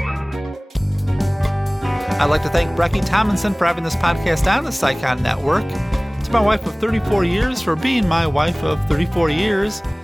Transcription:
0.00 0.50 C#2 medium
0.16 closed hi-hat soft
0.32 0.51 C#4 medium
0.32 0.52 F#4 medium
0.32 0.52 A#4 loud
0.32 closed hi-hat medium
0.53 muted clean electric guitar stroke medium
0.53 closed hi-hat soft
0.53 cowbell medium
0.70 closed hi-hat medium
0.92 closed hi-hat medium
1.07 1.42 F#1 medium
1.07 1.26 C#4 medium
1.07 1.26 F#4 medium
1.07 1.27 A#4 medium
1.07 closed hi-hat medium
1.43 kick loud
1.43 cross-stick loud
1.43 closed hi-hat medium
1.66 closed hi-hat soft
1.81 2.01 C#4 medium
1.81 2.01 F#4 medium
1.81 2.01 A#4 loud
1.81 open hi-hat medium
2.03 cowbell medium
2.19 2.75 E1 loud
2.19 closed hi-hat medium
2.41 closed hi-hat medium
2.56 2.75 B3 medium
2.56 2.76 E4 medium
2.56 2.76 G#4 medium
2.56 closed hi-hat medium
2.79 2.93 G#1 medium
2.79 closed hi-hat soft
2.92 3.49 B1 medium
2.92 kick loud
2.92 cross-stick loud
2.92 closed hi-hat medium
2.92 cowbell medium
3.15 closed hi-hat soft
3.30 3.50 B3 medium
3.30 3.51 E4 medium
3.30 3.51 G#4 medium
3.30 closed hi-hat medium
3.52 muted clean electric guitar stroke soft
3.52 closed hi-hat soft
3.52 cowbell medium
3.68 closed hi-hat medium
3.90 4.05 E1 medium
3.90 closed hi-hat soft
4.05 4.41 G#1 medium
4.05 4.25 B3 medium
4.05 4.25 E4 medium
4.05 4.26 G#4 medium
4.05 closed hi-hat medium
4.27 closed hi-hat soft
4.27 cowbell medium
4.42 kick loud
4.42 cross-stick loud
4.42 closed hi-hat medium
4.64 closed hi-hat medium
4.79 5.00 B3 medium
4.79 5.00 E4 medium
4.79 5.00 G#4 medium
4.79 open hi-hat medium
5.02 muted clean electric guitar stroke soft
5.02 closed hi-hat soft
5.02 cowbell medium
5.18 5.73 F#1 loud
5.18 closed hi-hat medium
5.39 closed hi-hat medium
5.55 5.74 C#4 medium
5.55 5.75 F#4 medium
5.55 5.75 A#4 medium
5.55 closed hi-hat medium
5.78 5.92 A#1 medium
5.92 6.48 C#2 medium
5.92 kick loud
5.92 cross-stick loud
5.92 closed hi-hat medium
5.92 cowbell medium
6.14 closed hi-hat soft
6.29 6.49 C#4 medium
6.29 6.49 F#4 medium
6.29 6.49 A#4 medium
6.29 open hi-hat medium
6.51 muted clean electric guitar stroke soft
6.51 kick medium
6.51 cowbell medium
6.67 closed hi-hat loud
6.89 7.04 F#1 medium
6.89 closed hi-hat soft
7.05 7.40 A#1 medium
7.05 7.24 C#4 medium
7.05 7.25 F#4 medium
7.05 7.25 A#4 medium
7.05 closed hi-hat medium
7.40 kick loud
7.40 cross-stick loud
7.40 closed hi-hat medium
7.63 closed hi-hat medium
7.78 7.99 C#4 medium
7.78 7.99 F#4 medium
7.78 8.00 A#4 medium
7.78 open hi-hat medium
8.02 muted clean electric guitar stroke soft
8.02 cowbell medium
8.17 8.72 E1 loud
8.17 closed hi-hat medium
8.38 closed hi-hat medium
8.53 8.73 B3 medium
8.53 8.73 E4 medium
8.53 8.74 G#4 medium
8.53 cross-stick medium
8.53 closed hi-hat medium
8.76 8.91 G#1 medium
8.76 closed hi-hat soft
8.90 9.46 B1 medium
8.90 kick loud
8.90 cross-stick loud
8.90 closed hi-hat medium
8.90 cowbell medium
9.12 closed hi-hat soft
9.28 9.48 B3 medium
9.28 9.48 E4 medium
9.28 9.49 G#4 medium
9.28 closed hi-hat medium
9.50 closed hi-hat soft
9.50 cowbell medium
9.66 closed hi-hat medium
9.88 9.93 E1 medium
9.88 closed hi-hat soft

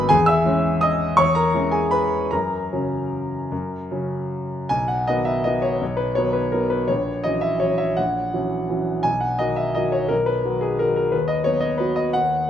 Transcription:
0.00 0.13 G#1 medium
0.00 0.14 F#3 medium
0.00 0.13 G#3 medium
0.00 0.13 B3 medium
0.00 0.14 B4 medium
0.00 0.14 B5 loud
0.09 0.45 E2 medium
0.09 0.27 G#4 medium
0.09 0.27 G#5 loud
0.26 0.79 E5 medium
0.26 0.82 E6 loud
0.45 1.15 E3 medium
0.45 1.15 G#3 medium
0.45 1.15 C#4 medium
0.81 1.16 D#5 medium
0.81 1.18 D#6 medium
1.17 1.54 E2 medium
1.17 1.35 C#5 medium
1.17 1.36 C#6 medium
1.35 1.71 A#4 medium
1.35 1.73 A#5 medium
1.54 2.28 E3 soft
1.54 2.28 G#3 soft
1.54 2.29 C#4 medium
1.71 1.91 G#4 soft
1.71 1.92 G#5 medium
1.91 2.30 B4 medium
1.91 2.32 B5 medium
2.31 2.71 F#2 medium
2.31 4.28 A#4 soft
2.31 4.31 A#5 medium
2.72 3.47 C#3 soft
2.72 3.48 F#3 soft
2.72 3.48 C#4 soft
3.52 3.90 F#2 medium
3.91 4.68 C#3 soft
3.91 4.68 F#3 soft
3.91 4.68 C#4 soft
4.69 5.07 B1 medium
4.69 4.89 G#5 medium
4.88 5.07 F#5 medium
5.07 5.42 D#3 soft
5.07 5.42 F#3 soft
5.07 5.42 B3 soft
5.07 5.26 D#5 medium
5.25 5.44 E5 medium
5.44 5.77 D#3 soft
5.44 5.78 F#3 soft
5.44 5.78 B3 soft
5.44 5.63 D#5 medium
5.62 5.98 C#5 medium
5.81 6.16 B1 soft
5.97 6.16 B4 medium
6.15 6.50 D#3 soft
6.15 6.50 F#3 soft
6.15 6.50 B3 soft
6.15 6.34 C#5 medium
6.33 6.53 B4 medium
6.52 6.86 D#3 soft
6.52 6.86 F#3 soft
6.52 6.86 B3 soft
6.52 6.71 A#4 medium
6.70 6.89 B4 medium
6.88 7.23 A#1 soft
6.88 7.24 C#5 medium
7.24 7.58 E3 soft
7.24 7.58 F#3 soft
7.24 7.58 C#4 soft
7.24 7.42 D#5 medium
7.41 7.60 E5 medium
7.60 7.94 E3 soft
7.60 7.94 F#3 soft
7.60 7.94 C#4 soft
7.60 7.79 C#5 medium
7.78 7.97 E5 medium
7.97 8.33 A#1 soft
7.97 8.86 F#5 medium
8.34 8.65 E3 soft
8.34 8.65 F#3 soft
8.34 8.65 C#4 soft
8.70 9.01 E3 soft
8.70 9.01 F#3 soft
8.70 9.01 C#4 soft
9.03 9.39 B1 soft
9.03 9.21 G#5 medium
9.21 9.39 F#5 medium
9.39 9.72 D#3 soft
9.39 9.73 F#3 soft
9.39 9.73 F#4 soft
9.39 9.57 D#5 medium
9.56 9.75 E5 medium
9.75 10.07 D#3 soft
9.75 10.07 F#3 soft
9.75 10.08 F#4 soft
9.75 9.93 D#5 medium
9.92 10.10 C#5 medium
10.09 10.44 B1 soft
10.09 10.27 A#4 medium
10.26 10.62 B4 medium
10.45 10.77 D#3 soft
10.45 10.77 F#3 soft
10.45 10.77 F#4 soft
10.61 10.80 G#4 medium
10.79 11.10 D#3 soft
10.79 11.11 F#3 soft
10.79 11.11 F#4 soft
10.79 10.95 A#4 medium
10.96 11.13 A#4 medium
11.12 11.45 D#2 soft
11.12 11.28 B4 medium
11.28 11.45 D#5 medium
11.44 11.76 F#3 soft
11.44 11.77 B3 soft
11.44 11.77 F#4 soft
11.44 11.62 C#5 medium
11.61 11.79 D#5 medium
11.78 12.10 F#3 soft
11.78 12.10 B3 soft
11.78 12.11 F#4 soft
11.78 11.96 B4 medium
11.96 12.13 D#5 medium
12.13 12.48 D#2 soft
12.13 12.49 F#5 medium

